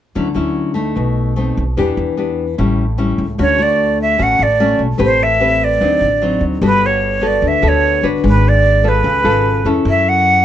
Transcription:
0.15 D2 D3 F#3 C#4 E4
0.34 D2 F#3 C#4 E4
0.74 A3 D#4
0.96 B1 B2
1.36 A3 C4 D#4
1.57 B1
1.77 E2 E3 B3 D4 G4
1.97 E2
2.17 B3 D4 G4
2.58 A1 A2 G3 C#4 E4
2.98 G3 C#4 E4
3.18 C#2
3.38 D2 D3 A3 C#4 F#4 C#5
3.58 A3 F#4
3.62 D5
4.02 E5
4.19 A1 A2 A3 C#4 F#4
4.23 F#5
4.39 A1 D5
4.60 A3 C#4 F#4
4.79 B1
4.98 A1 A3 C4 G4 B4
5.04 C5
5.23 E5
5.40 C4 G4 B4
5.64 D5
5.81 D2 D3 F#3 C4 D#4
6.01 A1
6.22 F#3 C4 D#4
6.41 D2
6.62 G1 G3 B3 F#4 A4 B4
6.86 C#5
7.21 B3 F#4 A4
7.27 D5
7.42 D2 D3
7.48 E5
7.62 D2 B3 F#4 A4
7.68 C#5
8.03 G1 D4 F#4 B4
8.23 G#1 G#3
8.28 B4
8.48 D5
8.84 B3 F4 A4
8.88 B4
9.03 C#2 C#3
9.24 G#1 B3 F4 A4
9.65 F2 C#4 E4 A4
9.85 F#2 F#3
9.89 E5
10.09 F#5

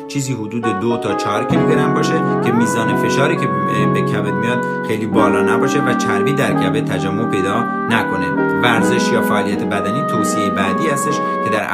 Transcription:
Already playing: C#4 A4
0.63 F#4 A#4 F#5
0.90 F#4 D#5
1.07 D#4 G#4 C5
1.36 C4 G#4
1.50 C#3 F#3 B3 D#4
1.54 E4 F#4 G#4
2.24 C#3 F#3 B3 D#4
2.29 E4 G#4
2.45 B4
2.86 C#3 F#3 B3 D#4
2.91 E4 F#4
3.36 C#5
3.77 C#3 F#3 B3 D#4
3.82 E4 G#4
4.27 B4
5.12 G3 A#3 C#4
5.17 D#4 G4 A#4
5.63 G4
5.87 G3 A#3 C#4
5.92 D#4 G4
6.49 D#3 A#3 C#4
6.54 D#4 G#4 G5
7.00 G4
7.90 B4
8.33 G3 A#3 C#4 A#4
8.38 D#4 G4
8.78 F#3 G#3 B3 B4
8.83 D#4 G#4
9.51 F#3 A#3 B3
9.56 D#4 G#4
9.73 D#5
10.13 F#3 A#3 B3
10.18 D#4 G4
10.26 G#4
10.64 C#5
11.05 F#3 A#3 B3
11.10 D#4 G#4

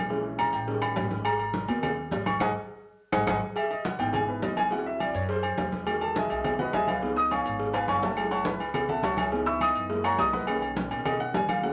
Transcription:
Already playing: A#1
0.10 E3 G#3 C#4, cowbell, high conga
0.25 high conga
0.39 A#5, cowbell, high conga, low timbale, low agogo, claves
0.53 A1 G5, high conga, low agogo
0.67 D#3 G3 C#4, cowbell, high conga
0.82 B5, high conga, low agogo, claves
0.96 G#1, cowbell, high conga, low timbale, low agogo
1.11 cowbell, high conga
1.25 A#5, cowbell, high conga, low agogo, claves
1.39 high conga, low agogo
1.54 cowbell, high conga, low timbale
1.68 D#2 F#3 A#3 B3, cowbell, low agogo
1.83 cowbell, high conga, low conga, low agogo, claves
1.97 high conga
2.11 G#1, cowbell, high conga, low timbale, low agogo
2.26 C#6, cowbell, high conga, low agogo, claves
2.40 G#1 D#5 F#5 G#5, cowbell, high conga, high timbale, claves
3.12 G#1 D#5 F#5 G#5, cowbell, high conga, high timbale, claves
3.27 G#1 D#5 F#5 G#5, cowbell, high conga, high timbale, claves
3.56 E5, cowbell, high conga, low agogo
3.71 D#5, high conga, low agogo
3.85 F#5, cowbell, high conga, low timbale
3.99 G#1 E3 B3 D#4 G5, cowbell, high conga, low agogo
4.13 G#5, cowbell, high conga, low conga, low agogo
4.28 B4, high conga
4.42 D2 D#5, cowbell, high conga, low timbale, low agogo
4.57 G#5, cowbell, high conga, low agogo
4.71 F#3 C4 E4 F#5, cowbell, high conga
4.86 E5, high conga
5.00 D5, cowbell, high conga, low timbale, low agogo
5.14 F#2 C#5, high conga, low agogo
5.29 C5, cowbell, high conga
5.43 high conga, low agogo
5.57 E2, cowbell, high conga, low timbale, low agogo
5.72 cowbell, high conga
5.87 D#3 F#3 G#3, cowbell, high conga, low agogo
6.01 A4 A5, high conga, low agogo
6.15 G#4 D#5 E5 G#5, cowbell, high conga, low timbale
6.30 B1, cowbell, high conga, low agogo
6.44 cowbell, high conga, low conga, low agogo
6.59 F#4 B4 D#5 F#5, high conga, low conga
6.73 C#2 G#4 D#5 E5 G#5, cowbell, high conga, low timbale, low agogo
6.88 F4 B4 C#5 F5, cowbell, high conga, low agogo
7.02 F3 B3 D#4, cowbell, high conga
7.16 D#5 D#6, high conga
7.31 C#5 F5 G#5 C#6, cowbell, high conga, low timbale, low agogo
7.45 G#1, high conga, low agogo
7.60 cowbell, high conga
7.74 B4 F5 G#5 B5, high conga, high timbale, low agogo
7.88 F#1 C#5 F5 G#5 C#6, cowbell, high conga, low agogo
8.02 A4 E5 F#5 A5, cowbell, high conga, low timbale
8.16 G#3 A3 E4, cowbell, high conga, low agogo, claves
8.31 C#5 F#5 A5 C#6, high conga, low agogo
8.45 B4 B5, cowbell, high conga, low timbale
8.59 C#2, cowbell, high conga, low agogo
8.74 cowbell, high conga, low conga, low agogo, claves
8.89 A4 E5 F#5 A5, high conga, low conga
9.03 C#2 C#5 F#5 A5 C#6, cowbell, high conga, low timbale, low agogo
9.17 G#4 C#5 E5 G#5, cowbell, high conga, low agogo, claves
9.32 E3 B3 D#4, cowbell, high conga
9.46 E5 B5 C#6 E6, high conga
9.61 D#5 D#6, cowbell, high conga, low timbale, low agogo, claves
9.75 F#2, high conga, low agogo
9.89 G#3 A#3 E4, cowbell, high conga
10.04 C#5 F#5 A#5 C#6, high conga, low agogo, claves
10.18 B1 D#5 D#6, cowbell, high conga, low timbale, low agogo
10.33 B4 D#5 F#5 B5, cowbell, high conga
10.47 D#3 A#3 C#4, cowbell, high conga, low agogo, claves
10.62 high conga, low agogo
10.76 cowbell, high conga, low timbale
10.91 B2, cowbell, high conga, low agogo
11.05 D#5, cowbell, high conga, low conga, low agogo, claves
11.20 F#5, high conga
11.34 D#2 G#5, cowbell, high conga, low timbale, low agogo
11.49 F5, cowbell, high conga, low agogo, claves
11.63 F#3 A3 C#4 F#5, cowbell, high conga

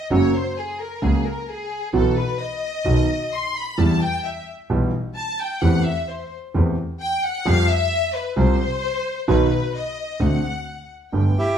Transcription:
Already playing: D#5
0.11 F#1 F#2 C#3 F#3 A#3 F#4 C#5
0.35 C5
0.58 G#4
0.80 A#4
1.02 C#2 C#3 F#3 A#3 F#4 G#4
1.26 A#4
1.49 G#4
1.93 B1 B2 E3 F#3 B3 F#4 A4
2.17 B4
2.41 D#5
2.85 B1 B2 D#3 F#3 B3 F#4
3.32 C6
3.55 B5
3.78 E2 E3 G3 B3 G4 A5
4.01 G5
4.24 E5
4.70 B1 B2 E3 G3 B3 G4
5.16 A5
5.39 G5
5.60 E2 E3 A3 C4 G4 F#5
5.84 E5
6.09 C5
6.54 E2 E3 A3 C4 G4
7.01 G5
7.23 F#5
7.45 F2 F3 G3 C4 G4 F5
7.69 E5
8.14 B4
8.36 C2 C3 F3 G3 C4 G4 C5
9.28 B1 B2 D#3 F#3 B3 F#4 B4
9.74 D#5
10.20 D2 D3 A3 C4 F#4 F#5
11.12 G1 G2 D3 A3 B3 G4 G5
11.38 E4 G4

